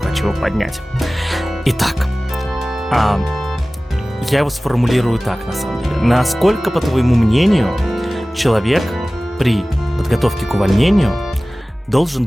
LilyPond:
<<
  \new Staff \with { instrumentName = "Horn section" } { \time 12/8 \key d \mixolydian \tempo 4. = 62 << { <fis e' fis'>1. | <a g' a'>2. <fis e' fis'>2. | <a f' a'>1. | } \\ { c'1.~ | c'2. c'2. | b1. | } >> }
  \new Staff \with { instrumentName = "Tonewheel organ" } { \time 12/8 \key d \mixolydian fis'8 e'8 fis'8 <bes' b'>8 fis'8 e'8 fis'8 <c' a'>2 r8 | r4. <bes' b'>8 g'8 e'8 f'8 b'8 f'8 e'8 f'8 b'8 | f'8 e'8 f'8 <bes' b'>8 f'8 e'8 f'8 <f' d''>2 r8 | }
  \new Staff \with { instrumentName = "Tonewheel organ" } { \clef bass \time 12/8 \key d \mixolydian <e fis c'>8 r4. <e fis c'>8 r2. r8 | <c g b'>8 r2 <c g b'>8 <fis c' e'>4. r4 <e fis c'>8 | <f a b>8 r4 <f a b>8 r1 | }
  \new Staff \with { instrumentName = "Fingered electric bass" } { \clef bass \time 12/8 \key d \mixolydian d,4. e,4. c,4. d,4. | a,4. g,4. d,4. e,4. | g,4. f,4. d,4. c,4. | }
  \new DrumStaff \with { instrumentName = "Drums" } \drummode { \time 12/8 <bd cymr>8 cymr8 cymr8 <cymr sn>8 cymr8 cymr8 <bd cymr>8 cymr8 cymr8 <cymr sn>8 cymr8 <bd cymr sn>8 | <bd cymr>8 cymr8 cymr8 <cymr sn>8 cymr8 cymr8 <bd cymr>8 cymr8 cymr8 <cymr sn>8 cymr8 cymr8 | <bd cymr>8 cymr8 cymr8 <cymr sn>8 cymr8 cymr8 <bd cymr>8 cymr8 cymr8 <cymr sn>8 cymr8 <bd cymr>8 | }
>>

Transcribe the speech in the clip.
хочу его поднять. Итак, а, я его сформулирую так, на самом деле. Насколько, по твоему мнению, человек при подготовке к увольнению должен